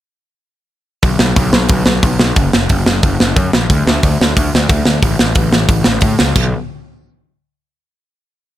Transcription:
1.03 picked electric bass B1, kick, open hi-hat
1.19 picked electric bass B1, snare
1.36 picked electric bass B1, kick, open hi-hat
1.52 picked electric bass B1, snare
1.69 picked electric bass B1, kick, open hi-hat
1.85 picked electric bass B1, snare
2.03 picked electric bass B1, kick, open hi-hat
2.19 picked electric bass B1, snare
2.36 picked electric bass F#1, kick, open hi-hat
2.53 picked electric bass F#1, snare
2.69 picked electric bass F#1, kick, open hi-hat
2.86 picked electric bass F#1, snare
3.03 picked electric bass F#1, kick, open hi-hat
3.20 picked electric bass F#1, snare
3.36 picked electric bass F#2, kick, open hi-hat
3.53 picked electric bass A#1, snare
3.70 picked electric bass D2, kick, open hi-hat
3.87 picked electric bass D2, snare
4.03 picked electric bass D2, kick, open hi-hat
4.21 picked electric bass D2, snare
4.37 picked electric bass D2, kick, open hi-hat
4.54 picked electric bass D2, snare
4.69 picked electric bass D2, kick, open hi-hat
4.85 picked electric bass D2, snare
5.02 picked electric bass A1, kick, open hi-hat
5.19 picked electric bass A1, snare
5.35 picked electric bass A1, kick, open hi-hat
5.52 picked electric bass A1, snare
5.69 picked electric bass A1, kick, open hi-hat
5.84 picked electric bass A1, snare
6.01 picked electric bass A2, kick, open hi-hat
6.19 picked electric bass C#2, snare
6.35 picked electric bass B1, kick, crash

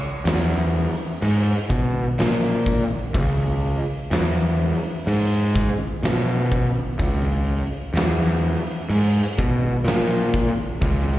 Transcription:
0.25 picked electric bass E2, snare, open hi-hat
1.22 picked electric bass G#2, open hi-hat
1.69 picked electric bass B2, kick
2.18 picked electric bass A#2, snare, open hi-hat
2.66 kick
3.14 picked electric bass C#2, kick, open hi-hat
4.11 picked electric bass E2, snare, open hi-hat
5.07 picked electric bass G#2, open hi-hat
5.56 kick
6.03 picked electric bass B2, snare, open hi-hat
6.52 kick
6.99 picked electric bass C#2, kick, open hi-hat
7.94 picked electric bass E2, snare, open hi-hat
8.89 picked electric bass G#2, open hi-hat
9.38 picked electric bass B2, kick
9.85 picked electric bass A#2, snare, open hi-hat
10.34 kick
10.81 picked electric bass C#2, kick, open hi-hat

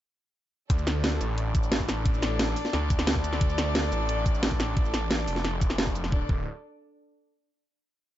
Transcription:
0.70 detuned saw bass D2, string section D4 A4 D5, kick, closed hi-hat
0.78 shaker
0.87 snare, closed hi-hat, shaker
1.04 snare, closed hi-hat
1.21 detuned saw bass A1, closed hi-hat, shaker
1.38 closed hi-hat
1.55 kick, closed hi-hat, shaker
1.63 shaker
1.72 snare, closed hi-hat
1.80 kick
1.89 snare, closed hi-hat, shaker
2.06 kick, closed hi-hat
2.14 shaker
2.22 snare, closed hi-hat, shaker
2.39 snare, closed hi-hat
2.56 open hi-hat, shaker
2.65 snare
2.73 detuned saw bass D2, snare, closed hi-hat
2.90 kick, closed hi-hat, shaker
2.99 snare, shaker
3.07 snare, closed hi-hat
3.16 kick
3.24 closed hi-hat, shaker
3.33 snare
3.41 detuned saw bass D2, kick, closed hi-hat
3.50 shaker
3.58 snare, closed hi-hat, shaker
3.75 snare, closed hi-hat
3.92 detuned saw bass A1, closed hi-hat, shaker
4.09 closed hi-hat
4.26 kick, closed hi-hat, shaker
4.34 shaker
4.43 snare, closed hi-hat
4.51 kick
4.60 snare, closed hi-hat, shaker
4.77 kick, closed hi-hat
4.85 shaker
4.94 snare, closed hi-hat, shaker
5.11 snare, closed hi-hat
5.28 detuned saw bass F1, open hi-hat, shaker
5.36 snare
5.45 snare, closed hi-hat
5.61 kick, closed hi-hat, shaker
5.70 snare, shaker
5.78 snare, closed hi-hat
5.87 kick
5.95 closed hi-hat, shaker
6.04 snare
6.12 detuned saw bass D1, string section D4 A4 D5, kick
6.29 detuned saw bass D1, kick

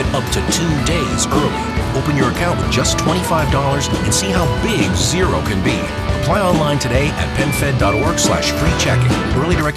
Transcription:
0.02 fingered electric bass D2, distorted electric guitar B2 F#3 B3, kick, open hi-hat
0.26 fingered electric bass D2, open hi-hat
0.34 lead electric guitar A5
0.46 fingered electric bass D2, distorted electric guitar B2 F#3 B3, snare, open hi-hat
0.61 lead electric guitar A5
0.68 fingered electric bass D2, distorted electric guitar B2 F#3 B3, kick, open hi-hat
0.77 lead electric guitar E5
0.89 fingered electric bass D2, distorted electric guitar B2 F#3 B3, lead electric guitar D5, kick, open hi-hat
1.06 lead electric guitar E5
1.12 fingered electric bass A2, kick, open hi-hat
1.22 lead electric guitar D5
1.32 fingered electric bass D2, distorted electric guitar B2 F#3 B3, lead electric guitar B4, snare, open hi-hat
1.51 fingered electric bass D#2, distorted electric guitar B2 F#3 B3, lead electric guitar A4
1.56 open hi-hat
1.64 lead electric guitar A4
1.77 fingered electric bass E1, distorted electric guitar E2 B2 E3, kick, open hi-hat
1.97 fingered electric bass E1, open hi-hat
2.06 lead electric guitar A5
2.18 fingered electric bass E1, distorted electric guitar E2 B2 E3, snare, open hi-hat
2.36 lead electric guitar G5
2.40 fingered electric bass E1, distorted electric guitar E2 B2 E3, open hi-hat
2.51 lead electric guitar E5
2.62 fingered electric bass D2, distorted electric guitar E2 B2 E3, lead electric guitar D5, kick, open hi-hat
2.78 lead electric guitar E5
2.84 fingered electric bass E1, kick, open hi-hat
2.93 lead electric guitar D5
3.05 fingered electric bass E1, distorted electric guitar E2 B2 E3, snare, open hi-hat
3.10 lead electric guitar B4
3.24 fingered electric bass E1, distorted electric guitar E2, lead electric guitar A#4, open hi-hat
3.29 distorted electric guitar B2 E3
3.37 lead electric guitar A4
3.49 fingered electric bass E1, distorted electric guitar E2 B2 E3, lead electric guitar B4, kick, open hi-hat
3.64 lead electric guitar B4
3.70 fingered electric bass E1, open hi-hat
3.92 fingered electric bass E1, distorted electric guitar E2 B2 E3, snare, open hi-hat
4.13 fingered electric bass E1, distorted electric guitar E2 B2 E3, open hi-hat
4.36 fingered electric bass E1, distorted electric guitar E2 B2 E3, kick, open hi-hat
4.57 fingered electric bass B1, kick, open hi-hat
4.78 fingered electric bass E1, distorted electric guitar E2 B2 E3, snare, open hi-hat
5.00 fingered electric bass E1, distorted electric guitar E2 B2 E3, open hi-hat
5.22 fingered electric bass D2, distorted electric guitar D3 A3 D4, kick, open hi-hat
5.43 fingered electric bass D2, open hi-hat
5.64 fingered electric bass D2, distorted electric guitar D3 A3 D4, snare, open hi-hat
5.85 fingered electric bass D2, distorted electric guitar D3 A3 D4, open hi-hat
6.07 fingered electric bass C3, distorted electric guitar D3 A3 D4, kick, open hi-hat
6.31 fingered electric bass D2, kick, open hi-hat
6.50 fingered electric bass D2, distorted electric guitar D3 A3 D4, snare, open hi-hat
6.72 fingered electric bass D2, distorted electric guitar D3 A3 D4, open hi-hat
6.94 fingered electric bass D2, distorted electric guitar B2 F#3 B3, kick, open hi-hat
7.15 fingered electric bass D2, open hi-hat
7.37 fingered electric bass D2, distorted electric guitar B2 F#3 B3, lead electric guitar D6, snare, open hi-hat
7.58 fingered electric bass D2, distorted electric guitar B2 F#3 B3, kick, open hi-hat
7.79 fingered electric bass D2, distorted electric guitar D3 A3 D4, lead electric guitar D6, kick, open hi-hat
8.02 fingered electric bass A2, lead electric guitar A5, kick, open hi-hat
8.22 fingered electric bass D2, distorted electric guitar D3 A3 D4, lead electric guitar E5, snare, open hi-hat
8.44 fingered electric bass D#2, distorted electric guitar D3 A3 D4, lead electric guitar E5, open hi-hat
8.65 fingered electric bass E1, distorted electric guitar E2 B2 E3, tonewheel organ B3 E4 G4 B4, kick, crash
8.87 fingered electric bass E1, distorted electric guitar E2 B2, tonewheel organ B3 E4 G4 B4, ride
9.08 fingered electric bass A1, distorted electric guitar A2 E3 A3, tonewheel organ B3 E4 G4 A4, snare, ride
9.30 tonewheel organ B3 E4 G4 B4, muted distorted electric guitar stroke, muted fingered electric bass stroke, kick, ride
9.51 fingered electric bass G1, distorted electric guitar G2 D3 G3, tonewheel organ B3 E4 G4 B4, kick, ride

